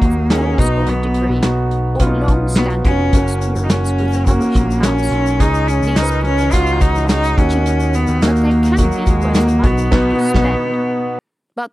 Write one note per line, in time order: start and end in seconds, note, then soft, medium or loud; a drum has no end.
0.00 0.54 D#2 medium
0.00 0.60 D#3 medium
0.00 0.30 A#3 medium
0.00 0.32 A#3 medium
0.00 0.30 D#4 medium
0.00 0.59 F#4 medium
0.00 kick medium
0.00 closed hi-hat medium
0.30 0.58 A#3 medium
0.30 0.61 C#4 medium
0.30 0.57 D#4 medium
0.30 0.59 G#4 medium
0.30 snare medium
0.30 clap medium
0.30 closed hi-hat medium
0.58 0.85 B1 medium
0.58 1.40 B2 medium
0.58 1.31 B3 medium
0.58 1.32 D#4 medium
0.58 0.91 D#4 medium
0.58 1.32 F#4 medium
0.58 kick loud
0.58 closed hi-hat medium
0.87 1.26 B1 loud
0.87 1.45 B3 medium
0.87 closed hi-hat medium
1.14 closed hi-hat medium
1.29 1.42 B1 medium
1.43 1.96 B1 medium
1.43 1.92 B3 medium
1.43 1.92 D#4 medium
1.43 1.92 F#4 medium
1.43 snare medium
1.43 clap medium
1.43 closed hi-hat medium
1.71 closed hi-hat medium
2.00 2.81 B1 medium
2.00 2.48 B3 medium
2.00 2.06 C#4 medium
2.00 2.49 F4 medium
2.00 kick medium
2.00 closed hi-hat medium
2.06 2.52 D#4 medium
2.28 kick medium
2.28 closed hi-hat medium
2.56 2.69 B3 medium
2.56 3.06 B3 medium
2.56 3.06 D#4 medium
2.56 3.06 F#4 medium
2.56 snare medium
2.56 clap medium
2.56 closed hi-hat medium
2.70 closed hi-hat soft
2.84 3.11 F1 medium
2.84 3.37 C#4 medium
2.84 kick medium
2.84 closed hi-hat medium
3.13 3.52 F#1 medium
3.13 3.62 A#3 medium
3.13 3.62 C#4 medium
3.13 3.62 F#4 medium
3.13 kick loud
3.13 closed hi-hat medium
3.13 shaker medium
3.27 shaker soft
3.41 closed hi-hat medium
3.41 shaker medium
3.56 3.69 F#1 medium
3.56 shaker soft
3.64 3.71 D#4 medium
3.70 4.37 F#1 medium
3.70 4.19 A#3 medium
3.70 4.27 C#4 medium
3.70 4.19 C#4 medium
3.70 4.19 F#4 medium
3.70 snare loud
3.70 clap medium
3.70 closed hi-hat medium
3.70 shaker medium
3.85 shaker soft
3.98 closed hi-hat medium
4.13 snare soft
4.13 shaker soft
4.26 4.85 A#3 medium
4.26 4.76 A#3 medium
4.26 4.76 C#4 medium
4.26 4.76 F#4 medium
4.26 kick medium
4.26 closed hi-hat medium
4.26 shaker medium
4.41 shaker soft
4.55 5.08 A#1 medium
4.55 kick medium
4.55 closed hi-hat medium
4.55 shaker soft
4.71 shaker soft
4.83 5.32 A#3 medium
4.83 5.41 C#4 medium
4.83 5.32 C#4 medium
4.83 5.32 F#4 medium
4.83 snare loud
4.83 clap medium
4.83 closed hi-hat medium
4.83 shaker medium
4.98 shaker soft
5.11 5.40 B1 medium
5.11 closed hi-hat medium
5.26 shaker medium
5.40 5.79 C#2 loud
5.40 6.21 C#3 medium
5.40 5.89 C#4 medium
5.40 5.69 D#4 medium
5.40 5.89 D#4 medium
5.40 5.89 G#4 medium
5.40 kick medium
5.40 closed hi-hat medium
5.40 shaker medium
5.54 shaker soft
5.68 5.98 C#4 medium
5.68 closed hi-hat medium
5.68 shaker medium
5.82 5.95 C#2 medium
5.82 shaker soft
5.95 6.49 C#2 medium
5.95 6.45 C#4 medium
5.95 6.45 D#4 medium
5.95 6.24 D#4 medium
5.95 6.03 A#4 medium
5.95 snare medium
5.95 clap medium
5.95 closed hi-hat medium
5.95 shaker medium
6.03 6.48 B4 medium
6.11 shaker soft
6.25 6.54 C#4 loud
6.25 closed hi-hat soft
6.38 snare soft
6.38 shaker soft
6.51 7.34 C#2 medium
6.51 7.02 C#4 medium
6.51 7.02 D#4 medium
6.51 6.83 F4 medium
6.51 7.02 F#4 medium
6.51 kick medium
6.51 closed hi-hat medium
6.51 shaker medium
6.66 shaker soft
6.81 7.09 D#4 medium
6.81 kick medium
6.81 closed hi-hat medium
6.81 shaker soft
6.95 shaker soft
7.09 7.38 C#4 medium
7.09 7.40 D#4 loud
7.09 7.37 D#4 medium
7.09 7.38 G#4 medium
7.09 snare medium
7.09 clap medium
7.09 closed hi-hat medium
7.09 shaker medium
7.24 shaker soft
7.38 8.05 D#2 loud
7.38 8.19 D#3 soft
7.38 8.11 A#3 medium
7.38 7.97 C#4 medium
7.38 8.11 D#4 medium
7.38 8.11 F#4 medium
7.38 kick loud
7.38 closed hi-hat medium
7.51 shaker medium
7.66 closed hi-hat medium
7.66 shaker medium
7.80 shaker soft
7.94 8.24 B3 medium
7.94 closed hi-hat medium
7.94 shaker soft
8.07 8.21 D#2 medium
8.07 shaker medium
8.22 8.90 D#2 medium
8.22 8.71 A#3 medium
8.22 8.79 A#3 medium
8.22 8.71 D#4 medium
8.22 8.71 F#4 medium
8.22 snare medium
8.22 clap medium
8.22 closed hi-hat medium
8.22 shaker medium
8.36 closed hi-hat soft
8.36 shaker soft
8.51 closed hi-hat medium
8.64 snare soft
8.64 shaker soft
8.77 9.11 F#3 medium
8.77 9.27 A#3 medium
8.77 9.27 D#4 medium
8.77 9.28 F#4 medium
8.77 kick medium
8.77 closed hi-hat medium
8.77 shaker medium
8.92 shaker soft
9.06 9.60 D#2 medium
9.06 9.39 G#3 medium
9.06 kick medium
9.06 closed hi-hat medium
9.06 shaker soft
9.21 shaker soft
9.34 9.64 A#3 medium
9.34 9.67 A#3 loud
9.34 9.62 D#4 medium
9.34 9.62 F#4 medium
9.34 snare medium
9.34 clap medium
9.34 closed hi-hat medium
9.34 shaker medium
9.48 closed hi-hat soft
9.48 shaker soft
9.63 9.90 B1 medium
9.63 9.90 B2 medium
9.63 9.90 B3 medium
9.63 11.19 B3 medium
9.63 9.90 D#4 medium
9.63 9.90 F#4 medium
9.63 kick loud
9.63 closed hi-hat medium
9.78 shaker medium
9.91 10.11 B1 loud
9.91 10.11 B2 medium
9.91 10.11 B3 loud
9.91 10.11 D#4 medium
9.91 10.11 F#4 medium
9.91 kick medium
9.91 snare medium
9.91 crash medium
10.34 10.54 B1 medium
10.34 10.54 B3 medium
10.34 10.54 D#4 medium
10.34 10.54 F#4 medium
10.34 kick medium
10.34 snare medium